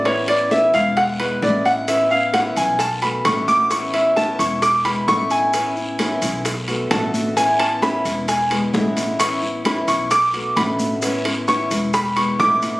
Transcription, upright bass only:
X:1
M:4/4
L:1/8
Q:1/4=131
K:A
V:1 name="Upright bass" clef=bass
A,,,3 E,,,3 A,,,2- | A,,,3 B,,,3 A,,,2- | A,,,3 E,,,3 A,,,2- | A,,,3 B,,,3 A,,,2- |
A,,,3 E,,,3 A,,,2- | A,,,3 B,,,3 A,,,2- | A,,,3 E,,,3 A,,,2 |]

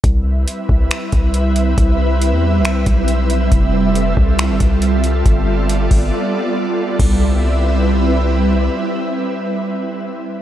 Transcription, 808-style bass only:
X:1
M:4/4
L:1/16
Q:1/4=138
K:C
V:1 name="808-style bass" clef=bass
C,,4 z2 C,,2 z2 C,,6 | C,,4- C,, E,,2- E,,/2 C,,2- C,,/2 B,,,6 | F,,,6 C,,3 G,,, C,,6 | G,,,6 G,,,2 z8 |
C,,16 | z16 |]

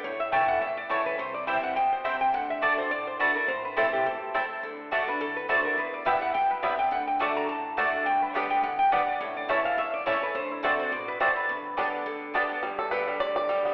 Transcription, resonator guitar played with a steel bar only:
X:1
M:4/4
L:1/8
Q:"Swing" 1/4=210
K:G
V:1 name="Resonator guitar played with a steel bar"
^c e g f e d c B | c d e f g c e g | f e d c d c B _B | c B A G A4- |
A2 z B A B c _B | B d e f g B e g | f g a _b a2 z2 | g B d g f g f d |
^c d e =f e d c B | c E A c d B c B- | B4 z4 | z8 |]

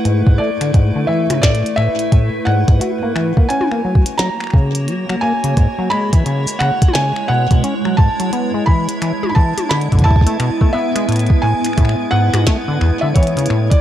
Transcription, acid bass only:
X:1
M:4/4
L:1/16
Q:"Swing 16ths" 1/4=87
K:A
V:1 name="Acid bass" clef=bass
G,, G,, A, D, G,, D, E, C, A,, z A,, z A,, z G,, G,, | F ^A, E, A, C A, F, z F, z C,2 F, F, A, C, | G,, F, G, E, C, z C, z C, z B,, B,, C F, G,, F, | B, G, E, z E, z E, z D, D, E A, B,, A, B, G, |
A,, z A,, z A,, z G,, G,, A, D, E,, D, E, C, A,, z |]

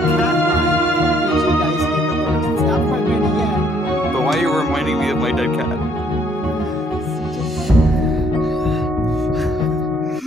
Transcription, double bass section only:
X:1
M:4/4
L:1/16
Q:1/4=94
K:Ebm
V:1 name="Double bass section" clef=bass
E,, E,, z E,, E,, E,, E,, z E,, E,, z E,, z E,, E,, E,, | E,, E,, z E,, E,, E,, E,, z E,, E,, z E,, z E,, E,, E,, | E,, E,, z E,, E,, E,, E,, z E,, E,, z E,, z E,, E,, E,, | E,,3 z4 z B,,,3 z4 z |]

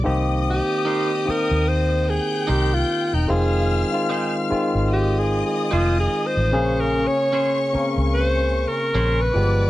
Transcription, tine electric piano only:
X:1
M:4/4
L:1/16
Q:"Swing 16ths" 1/4=74
K:Bbdor
V:1 name="Tine electric piano"
[E,B,CG]4- [E,B,CG] z [E,B,Cg]6- [E,B,Cg] z3 | [E,A,CF]3 [E,A,CF]3 [E,A,CF]6- [E,A,CF] z3 | [D,B,DA]4- [D,B,DA] z [D,B,CB]6- [D,B,CB] z [F,A,=B,G]2 |]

